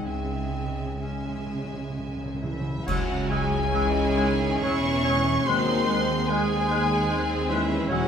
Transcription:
0.00 2.82 C#3 soft
0.00 3.29 G#3 soft
0.00 3.50 E4 soft
0.00 3.71 G#4 soft
0.06 2.61 C#2 soft
0.06 0.14 C#3 soft
0.06 2.61 C#3 soft
0.06 0.99 G#3 soft
0.06 1.03 C4 medium
0.06 0.99 E5 soft
0.06 0.99 G#5 soft
0.15 0.23 C#3 soft
0.24 0.32 C#3 soft
0.60 0.68 C#3 soft
0.69 0.77 C#3 soft
0.78 0.85 C#3 soft
0.86 0.93 C#3 soft
0.94 1.02 C#3 soft
1.00 1.11 C#3 soft
1.00 2.61 G#3 soft
1.00 1.93 C#4 soft
1.00 2.62 E5 soft
1.00 2.38 G#5 soft
1.21 1.28 C#3 soft
1.29 1.37 C#3 soft
1.38 1.46 C#3 soft
1.47 1.54 C#3 soft
1.55 1.63 C#3 soft
1.64 1.71 C#3 soft
1.73 1.80 C#3 soft
1.81 1.89 C#3 soft
1.90 1.98 C#3 soft
1.99 2.07 C#3 medium
2.08 2.15 C#3 medium
2.17 2.24 C#3 medium
2.26 2.33 C#3 medium
2.34 2.42 C#3 medium
2.41 2.51 C#3 medium
2.41 2.84 E3 medium
2.41 2.84 E4 medium
2.41 2.84 E5 medium
2.52 2.60 C#3 medium
2.61 2.69 C#3 medium
2.70 2.77 C#3 medium
2.78 2.86 C#3 medium
2.87 4.59 C#2 medium
2.87 5.50 C#3 medium
2.87 3.68 F#3 medium
2.87 3.30 F#3 medium
2.87 3.04 G#3 medium
2.87 5.43 C#4 medium
2.87 3.68 C#4 medium
2.87 3.68 E4 medium
2.87 3.30 F#4 medium
2.87 3.03 C#5 medium
2.87 3.30 F#5 medium
2.87 2.97 E6 medium
2.87 concert bass drum medium
2.87 crash medium
3.09 4.63 C#4 soft
3.30 4.39 G#3 medium
3.30 3.46 G#3 medium
3.30 4.60 G#3 medium
3.30 4.63 G#4 medium
3.30 3.46 C#5 medium
3.30 4.60 G#5 medium
3.30 3.41 E6 medium
3.51 3.93 E4 medium
3.71 4.17 E3 medium
3.71 3.88 G#3 medium
3.71 4.61 E4 medium
3.71 6.29 G#4 medium
3.71 4.16 G#4 medium
3.71 3.87 C#5 medium
3.71 3.83 E6 medium
3.95 5.51 E4 medium
4.16 4.63 D#3 medium
4.16 4.33 G#3 medium
4.16 6.28 G#4 medium
4.16 4.32 C#5 medium
4.16 4.27 E6 medium
4.41 4.84 G#3 medium
4.62 5.47 E1 medium
4.62 5.47 E2 medium
4.62 5.47 E3 medium
4.62 4.79 G#3 medium
4.62 5.47 C#4 medium
4.62 5.06 C#4 soft
4.62 5.05 E4 medium
4.62 5.47 C#5 medium
4.62 4.79 C#5 medium
4.62 5.45 C#6 loud
4.62 4.73 E6 medium
4.85 5.26 G#3 soft
5.04 5.22 G#3 soft
5.04 5.47 C#4 medium
5.04 5.51 C#4 medium
5.04 5.20 C#5 medium
5.04 5.16 E6 medium
5.28 8.08 G#3 medium
5.46 7.86 D#2 medium
5.46 7.94 D#3 medium
5.46 5.87 F#3 medium
5.46 5.86 G#3 medium
5.46 5.64 G#3 medium
5.46 6.29 C4 medium
5.46 6.29 D#4 medium
5.46 5.62 C5 medium
5.46 6.29 C5 medium
5.46 6.29 C6 loud
5.46 5.57 F#6 medium
5.67 7.09 D#4 medium
5.87 7.09 G#3 medium
5.87 6.04 G#3 medium
5.87 6.89 C4 medium
5.87 6.03 C5 medium
5.87 5.97 F#6 medium
6.08 7.93 F#4 medium
6.27 6.45 G#3 medium
6.27 7.51 G#3 loud
6.27 6.70 C4 medium
6.27 6.68 G#4 medium
6.27 7.51 G#4 medium
6.27 7.88 G#4 medium
6.27 6.43 C5 medium
6.27 7.50 G#5 loud
6.27 6.39 F#6 medium
6.49 7.93 C5 medium
6.68 6.86 G#3 medium
6.68 7.88 C4 medium
6.68 8.08 G#4 medium
6.68 6.84 C5 medium
6.68 6.79 F#6 medium
6.90 7.30 C4 medium
7.09 7.26 G#3 medium
7.09 8.08 G#3 medium
7.09 7.50 C4 medium
7.09 7.50 D#4 soft
7.09 7.25 C5 medium
7.09 7.18 F#6 medium
7.31 7.70 C4 medium
7.49 7.90 E3 medium
7.49 7.67 G#3 medium
7.49 8.08 C#4 medium
7.49 7.93 D#4 medium
7.49 7.89 E4 medium
7.49 7.65 C5 medium
7.49 7.90 E5 medium
7.49 7.60 F#6 medium
7.71 7.94 C4 medium
7.88 8.08 E1 medium
7.88 8.08 E2 medium
7.88 8.08 E3 medium
7.88 8.08 F#3 medium
7.88 8.07 C#4 medium
7.88 8.08 C#4 medium
7.88 8.08 E4 medium
7.88 8.08 F#4 medium
7.88 8.04 C#5 medium
7.88 8.08 F#5 medium
7.88 7.99 E6 medium

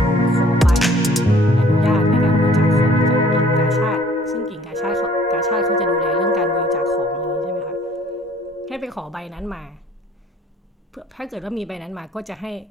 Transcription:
0.00 0.62 A#2 medium
0.00 1.05 C#3 medium
0.00 0.83 F3 medium
0.00 0.18 A#3 medium
0.00 0.40 C#4 medium
0.00 1.23 C#4 medium
0.00 1.23 F4 medium
0.00 1.23 A#4 medium
0.18 0.60 A#3 medium
0.40 1.26 C#4 medium
0.61 1.26 A#3 medium
0.61 kick medium
0.61 closed hi-hat soft
0.69 closed hi-hat medium
0.76 closed hi-hat medium
0.83 1.26 F3 medium
0.83 clap loud
1.05 1.26 C#3 medium
1.05 closed hi-hat medium
1.16 closed hi-hat medium
1.26 2.34 G#2 medium
1.26 4.47 D#4 medium
1.26 4.48 G#4 medium
1.26 4.45 B4 medium
1.48 2.56 B2 medium
1.70 2.55 D#3 medium
1.91 2.33 G#3 medium
2.13 3.21 B3 loud
2.34 3.42 G#3 medium
2.56 3.64 D#3 medium
2.77 3.85 B2 medium
4.72 8.71 F4 medium
4.72 8.71 A#4 medium
4.72 8.71 C#5 medium

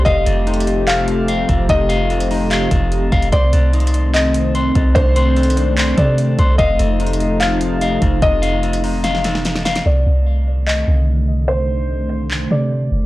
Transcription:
0.00 3.28 G4 medium
0.05 0.26 F1 loud
0.05 6.55 C3 medium
0.05 3.29 F3 medium
0.05 3.29 A3 medium
0.05 0.83 D#5 loud
0.05 1.27 F5 loud
0.05 kick loud
0.05 closed hi-hat medium
0.26 1.45 F1 loud
0.26 0.86 A4 medium
0.26 closed hi-hat medium
0.47 1.68 D#4 medium
0.47 closed hi-hat soft
0.54 closed hi-hat medium
0.60 closed hi-hat medium
0.67 closed hi-hat medium
0.87 1.47 A4 medium
0.87 1.26 F5 medium
0.87 clap loud
0.87 closed hi-hat medium
1.08 closed hi-hat medium
1.28 1.88 F5 loud
1.28 closed hi-hat medium
1.49 1.69 F1 loud
1.49 2.09 A4 medium
1.49 kick loud
1.49 closed hi-hat medium
1.69 2.67 F1 loud
1.69 2.30 D#4 medium
1.69 3.29 D#5 loud
1.69 kick loud
1.69 closed hi-hat medium
1.89 2.49 F5 loud
1.89 closed hi-hat medium
2.10 2.70 A4 medium
2.10 closed hi-hat soft
2.20 closed hi-hat medium
2.31 3.33 D#4 medium
2.31 open hi-hat soft
2.51 3.11 F5 loud
2.51 clap loud
2.51 closed hi-hat medium
2.71 3.10 F1 loud
2.71 3.33 A4 medium
2.71 kick loud
2.71 closed hi-hat medium
2.92 closed hi-hat medium
3.12 3.32 F1 loud
3.12 3.32 F5 loud
3.12 kick loud
3.12 closed hi-hat soft
3.22 closed hi-hat medium
3.32 3.52 C2 loud
3.32 6.56 D#3 medium
3.32 9.82 A3 medium
3.32 6.56 C4 medium
3.32 4.54 C5 loud
3.32 4.10 D5 loud
3.32 kick loud
3.32 closed hi-hat medium
3.53 4.71 C2 loud
3.53 4.13 A4 medium
3.53 closed hi-hat medium
3.73 4.96 D#4 medium
3.73 closed hi-hat soft
3.80 closed hi-hat medium
3.87 closed hi-hat medium
3.94 closed hi-hat medium
4.14 4.74 A4 medium
4.14 4.52 D#5 medium
4.14 clap loud
4.14 closed hi-hat medium
4.34 closed hi-hat medium
4.55 5.15 C5 loud
4.55 closed hi-hat medium
4.75 4.95 C2 loud
4.75 5.35 A4 medium
4.75 kick loud
4.75 closed hi-hat medium
4.95 5.94 C2 loud
4.95 5.55 D4 medium
4.95 5.93 C5 loud
4.95 kick loud
4.95 closed hi-hat medium
5.16 5.76 C5 loud
5.16 closed hi-hat medium
5.37 5.96 A4 medium
5.37 closed hi-hat soft
5.43 closed hi-hat medium
5.50 closed hi-hat medium
5.57 6.59 D4 medium
5.57 closed hi-hat medium
5.77 6.38 C5 loud
5.77 clap loud
5.77 closed hi-hat medium
5.97 6.37 C3 loud
5.97 6.59 A4 medium
5.97 6.56 D5 medium
5.97 kick medium
5.97 closed hi-hat medium
6.18 closed hi-hat medium
6.39 6.58 C2 loud
6.39 6.59 C5 loud
6.39 kick loud
6.39 closed hi-hat medium
6.58 6.79 F1 loud
6.58 9.82 C3 medium
6.58 9.82 F3 medium
6.58 9.82 D#4 medium
6.58 7.36 D#5 loud
6.58 7.80 F5 loud
6.58 kick loud
6.58 closed hi-hat medium
6.79 7.98 F1 loud
6.79 7.39 A4 medium
6.79 closed hi-hat medium
7.00 8.21 D#4 medium
7.00 closed hi-hat soft
7.07 closed hi-hat medium
7.13 closed hi-hat medium
7.20 closed hi-hat medium
7.40 8.00 A4 medium
7.40 7.79 F5 medium
7.40 clap loud
7.40 closed hi-hat medium
7.61 closed hi-hat medium
7.81 8.41 F5 loud
7.81 closed hi-hat medium
8.02 8.22 F1 loud
8.02 8.62 A4 medium
8.02 kick loud
8.02 closed hi-hat medium
8.22 9.82 F1 loud
8.22 8.83 D#4 medium
8.22 9.82 D#5 loud
8.22 kick loud
8.22 closed hi-hat medium
8.42 9.03 F5 loud
8.42 closed hi-hat medium
8.63 9.23 A4 medium
8.63 closed hi-hat soft
8.73 closed hi-hat medium
8.84 9.86 D#4 medium
8.84 open hi-hat soft
9.04 9.64 F5 loud
9.04 snare medium
9.04 closed hi-hat medium
9.15 snare medium
9.24 9.86 A4 medium
9.24 snare medium
9.24 closed hi-hat medium
9.35 snare medium
9.45 snare loud
9.45 closed hi-hat medium
9.56 snare medium
9.65 9.86 F5 loud
9.65 snare loud
9.65 closed hi-hat soft
9.75 snare loud
9.75 closed hi-hat medium
9.86 10.05 C2 loud
9.86 13.06 C3 medium
9.86 13.06 D3 medium
9.86 13.06 D#3 medium
9.86 13.06 A3 medium
9.86 10.63 D5 medium
10.06 10.84 C2 loud
10.67 11.05 D#5 medium
10.67 clap loud
10.87 12.47 C2 loud
11.48 12.46 C5 loud
12.31 clap loud
12.51 12.90 C3 loud
12.51 13.06 D5 medium
12.92 13.06 F1 loud

